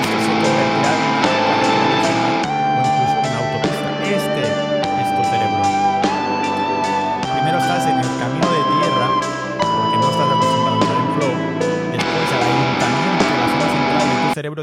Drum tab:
CC |------|------|------|------|
HH |xxxxxx|xxxxxx|xxxxxx|xxxxxx|
SD |---o--|---o--|---o--|---o--|
BD |o--o--|o--o--|o--o--|o--o--|

CC |------|x-----|
HH |xxxxxx|-xxxxx|
SD |---o--|---o--|
BD |o--o--|o-----|